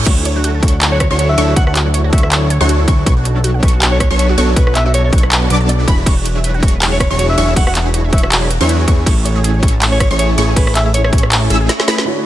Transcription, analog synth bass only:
0, 0, Header, 1, 2, 480
1, 0, Start_track
1, 0, Key_signature, 3, "major"
1, 0, Tempo, 375000
1, 83, Time_signature, 4, 2, 24, 8
1, 15680, End_track
2, 0, Start_track
2, 0, Title_t, "Analog synth bass"
2, 0, Program_c, 0, 38
2, 81, Note_on_c, 0, 38, 96
2, 780, Note_off_c, 0, 38, 0
2, 801, Note_on_c, 0, 38, 97
2, 1388, Note_off_c, 0, 38, 0
2, 1416, Note_on_c, 0, 38, 95
2, 1742, Note_off_c, 0, 38, 0
2, 1763, Note_on_c, 0, 38, 100
2, 1982, Note_off_c, 0, 38, 0
2, 2001, Note_on_c, 0, 38, 92
2, 2701, Note_off_c, 0, 38, 0
2, 2722, Note_on_c, 0, 38, 98
2, 3309, Note_off_c, 0, 38, 0
2, 3335, Note_on_c, 0, 38, 97
2, 3661, Note_off_c, 0, 38, 0
2, 3681, Note_on_c, 0, 38, 100
2, 3901, Note_off_c, 0, 38, 0
2, 3921, Note_on_c, 0, 35, 98
2, 4621, Note_off_c, 0, 35, 0
2, 4642, Note_on_c, 0, 35, 98
2, 5229, Note_off_c, 0, 35, 0
2, 5256, Note_on_c, 0, 35, 98
2, 5581, Note_off_c, 0, 35, 0
2, 5600, Note_on_c, 0, 35, 97
2, 5820, Note_off_c, 0, 35, 0
2, 6561, Note_on_c, 0, 35, 97
2, 7021, Note_off_c, 0, 35, 0
2, 7040, Note_on_c, 0, 35, 96
2, 7500, Note_off_c, 0, 35, 0
2, 7520, Note_on_c, 0, 28, 96
2, 7740, Note_off_c, 0, 28, 0
2, 7760, Note_on_c, 0, 28, 95
2, 8460, Note_off_c, 0, 28, 0
2, 8480, Note_on_c, 0, 28, 98
2, 9068, Note_off_c, 0, 28, 0
2, 9096, Note_on_c, 0, 28, 97
2, 9421, Note_off_c, 0, 28, 0
2, 9442, Note_on_c, 0, 28, 101
2, 9661, Note_off_c, 0, 28, 0
2, 9681, Note_on_c, 0, 28, 92
2, 10381, Note_off_c, 0, 28, 0
2, 10400, Note_on_c, 0, 28, 96
2, 10988, Note_off_c, 0, 28, 0
2, 11016, Note_on_c, 0, 40, 98
2, 11342, Note_off_c, 0, 40, 0
2, 11362, Note_on_c, 0, 40, 99
2, 11581, Note_off_c, 0, 40, 0
2, 11602, Note_on_c, 0, 33, 97
2, 12301, Note_off_c, 0, 33, 0
2, 12935, Note_on_c, 0, 33, 99
2, 13261, Note_off_c, 0, 33, 0
2, 13282, Note_on_c, 0, 33, 96
2, 13501, Note_off_c, 0, 33, 0
2, 13521, Note_on_c, 0, 33, 98
2, 14221, Note_off_c, 0, 33, 0
2, 14241, Note_on_c, 0, 33, 101
2, 14701, Note_off_c, 0, 33, 0
2, 14723, Note_on_c, 0, 33, 99
2, 14963, Note_off_c, 0, 33, 0
2, 15680, End_track
0, 0, End_of_file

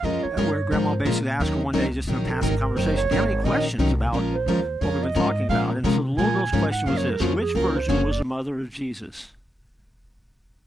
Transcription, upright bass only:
0, 0, Header, 1, 3, 480
1, 0, Start_track
1, 0, Key_signature, -5, "minor"
1, 0, Tempo, 341686
1, 53, Time_signature, 4, 2, 24, 8
1, 11554, End_track
2, 0, Start_track
2, 0, Title_t, "Upright bass"
2, 0, Program_c, 0, 32
2, 36, Note_on_c, 0, 41, 80
2, 321, Note_off_c, 0, 41, 0
2, 515, Note_on_c, 0, 43, 84
2, 989, Note_off_c, 0, 43, 0
2, 1009, Note_on_c, 0, 44, 82
2, 1468, Note_off_c, 0, 44, 0
2, 1477, Note_on_c, 0, 46, 89
2, 1949, Note_off_c, 0, 46, 0
2, 1959, Note_on_c, 0, 39, 81
2, 2430, Note_off_c, 0, 39, 0
2, 2440, Note_on_c, 0, 37, 86
2, 2907, Note_off_c, 0, 37, 0
2, 2915, Note_on_c, 0, 34, 86
2, 3383, Note_off_c, 0, 34, 0
2, 3391, Note_on_c, 0, 32, 88
2, 3866, Note_off_c, 0, 32, 0
2, 3876, Note_on_c, 0, 30, 82
2, 4349, Note_off_c, 0, 30, 0
2, 4366, Note_on_c, 0, 32, 91
2, 4822, Note_off_c, 0, 32, 0
2, 4830, Note_on_c, 0, 34, 87
2, 5305, Note_off_c, 0, 34, 0
2, 5311, Note_on_c, 0, 36, 89
2, 5783, Note_off_c, 0, 36, 0
2, 5791, Note_on_c, 0, 34, 80
2, 6260, Note_off_c, 0, 34, 0
2, 6269, Note_on_c, 0, 39, 86
2, 6745, Note_off_c, 0, 39, 0
2, 6757, Note_on_c, 0, 41, 83
2, 7229, Note_off_c, 0, 41, 0
2, 7238, Note_on_c, 0, 44, 94
2, 7698, Note_off_c, 0, 44, 0
2, 7707, Note_on_c, 0, 46, 83
2, 8184, Note_off_c, 0, 46, 0
2, 8201, Note_on_c, 0, 48, 92
2, 8661, Note_off_c, 0, 48, 0
2, 8670, Note_on_c, 0, 46, 83
2, 9147, Note_off_c, 0, 46, 0
2, 9169, Note_on_c, 0, 44, 89
2, 9625, Note_off_c, 0, 44, 0
2, 9633, Note_on_c, 0, 42, 79
2, 10109, Note_off_c, 0, 42, 0
2, 10115, Note_on_c, 0, 41, 82
2, 10590, Note_off_c, 0, 41, 0
2, 10601, Note_on_c, 0, 37, 78
2, 11068, Note_off_c, 0, 37, 0
2, 11077, Note_on_c, 0, 30, 91
2, 11551, Note_off_c, 0, 30, 0
2, 11554, End_track
3, 0, Start_track
3, 0, Title_t, "Muted upright bass strokes"
3, 340, Note_on_c, 9, 29, 42
3, 480, Note_off_c, 9, 29, 0
3, 11554, End_track
0, 0, End_of_file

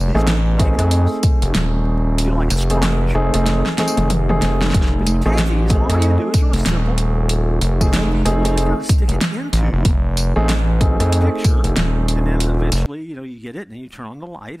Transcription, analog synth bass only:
0, 0, Header, 1, 2, 480
1, 0, Start_track
1, 0, Tempo, 638298
1, 1645, Time_signature, 4, 2, 24, 8
1, 9670, End_track
2, 0, Start_track
2, 0, Title_t, "Analog synth bass"
2, 0, Program_c, 0, 38
2, 0, Note_on_c, 0, 29, 96
2, 89, Note_off_c, 0, 29, 0
2, 109, Note_on_c, 0, 33, 97
2, 567, Note_off_c, 0, 33, 0
2, 589, Note_on_c, 0, 41, 94
2, 807, Note_off_c, 0, 41, 0
2, 1069, Note_on_c, 0, 29, 98
2, 1149, Note_off_c, 0, 29, 0
2, 1163, Note_on_c, 0, 27, 100
2, 1869, Note_off_c, 0, 27, 0
2, 1883, Note_on_c, 0, 29, 98
2, 2349, Note_off_c, 0, 29, 0
2, 2364, Note_on_c, 0, 29, 96
2, 2487, Note_off_c, 0, 29, 0
2, 2511, Note_on_c, 0, 29, 95
2, 2728, Note_off_c, 0, 29, 0
2, 2990, Note_on_c, 0, 29, 94
2, 3310, Note_off_c, 0, 29, 0
2, 3324, Note_on_c, 0, 29, 99
2, 3550, Note_off_c, 0, 29, 0
2, 3566, Note_on_c, 0, 29, 97
2, 3928, Note_off_c, 0, 29, 0
2, 3950, Note_on_c, 0, 33, 97
2, 4407, Note_off_c, 0, 33, 0
2, 4429, Note_on_c, 0, 41, 97
2, 4647, Note_off_c, 0, 41, 0
2, 4910, Note_on_c, 0, 29, 93
2, 4990, Note_off_c, 0, 29, 0
2, 5005, Note_on_c, 0, 27, 94
2, 5710, Note_off_c, 0, 27, 0
2, 5724, Note_on_c, 0, 29, 95
2, 6190, Note_off_c, 0, 29, 0
2, 6205, Note_on_c, 0, 29, 95
2, 6567, Note_off_c, 0, 29, 0
2, 6830, Note_on_c, 0, 29, 95
2, 6910, Note_off_c, 0, 29, 0
2, 7165, Note_on_c, 0, 33, 99
2, 7288, Note_off_c, 0, 33, 0
2, 7314, Note_on_c, 0, 29, 100
2, 7392, Note_off_c, 0, 29, 0
2, 7407, Note_on_c, 0, 29, 93
2, 7769, Note_off_c, 0, 29, 0
2, 7792, Note_on_c, 0, 33, 101
2, 8248, Note_off_c, 0, 33, 0
2, 8272, Note_on_c, 0, 41, 99
2, 8488, Note_off_c, 0, 41, 0
2, 8752, Note_on_c, 0, 29, 101
2, 8831, Note_off_c, 0, 29, 0
2, 8846, Note_on_c, 0, 27, 98
2, 9551, Note_off_c, 0, 27, 0
2, 9566, Note_on_c, 0, 29, 100
2, 9670, Note_off_c, 0, 29, 0
2, 9670, End_track
0, 0, End_of_file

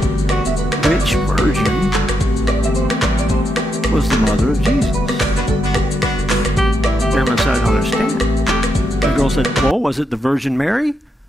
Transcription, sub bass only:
0, 0, Header, 1, 2, 480
1, 0, Start_track
1, 0, Tempo, 545455
1, 21, Time_signature, 4, 2, 24, 8
1, 8544, End_track
2, 0, Start_track
2, 0, Title_t, "Sub bass"
2, 0, Program_c, 0, 38
2, 22, Note_on_c, 0, 31, 110
2, 355, Note_off_c, 0, 31, 0
2, 403, Note_on_c, 0, 28, 90
2, 613, Note_off_c, 0, 28, 0
2, 739, Note_on_c, 0, 30, 96
2, 951, Note_off_c, 0, 30, 0
2, 982, Note_on_c, 0, 31, 110
2, 1315, Note_off_c, 0, 31, 0
2, 1600, Note_on_c, 0, 30, 91
2, 1811, Note_off_c, 0, 30, 0
2, 1840, Note_on_c, 0, 31, 95
2, 1929, Note_off_c, 0, 31, 0
2, 1942, Note_on_c, 0, 33, 108
2, 2322, Note_on_c, 0, 31, 94
2, 2335, Note_off_c, 0, 33, 0
2, 2532, Note_off_c, 0, 31, 0
2, 2660, Note_on_c, 0, 33, 97
2, 2994, Note_off_c, 0, 33, 0
2, 3382, Note_on_c, 0, 33, 91
2, 3593, Note_off_c, 0, 33, 0
2, 3621, Note_on_c, 0, 28, 98
2, 3832, Note_off_c, 0, 28, 0
2, 3861, Note_on_c, 0, 31, 108
2, 4195, Note_off_c, 0, 31, 0
2, 4240, Note_on_c, 0, 28, 91
2, 4452, Note_off_c, 0, 28, 0
2, 4580, Note_on_c, 0, 30, 94
2, 4792, Note_off_c, 0, 30, 0
2, 4822, Note_on_c, 0, 31, 115
2, 5155, Note_off_c, 0, 31, 0
2, 5440, Note_on_c, 0, 30, 95
2, 5651, Note_off_c, 0, 30, 0
2, 5683, Note_on_c, 0, 31, 94
2, 5771, Note_off_c, 0, 31, 0
2, 5782, Note_on_c, 0, 33, 114
2, 6162, Note_on_c, 0, 31, 91
2, 6175, Note_off_c, 0, 33, 0
2, 6372, Note_off_c, 0, 31, 0
2, 6499, Note_on_c, 0, 33, 95
2, 6834, Note_off_c, 0, 33, 0
2, 7223, Note_on_c, 0, 33, 93
2, 7433, Note_off_c, 0, 33, 0
2, 7463, Note_on_c, 0, 28, 100
2, 7673, Note_off_c, 0, 28, 0
2, 7701, Note_on_c, 0, 31, 111
2, 8035, Note_off_c, 0, 31, 0
2, 8082, Note_on_c, 0, 28, 92
2, 8293, Note_off_c, 0, 28, 0
2, 8419, Note_on_c, 0, 30, 95
2, 8544, Note_off_c, 0, 30, 0
2, 8544, End_track
0, 0, End_of_file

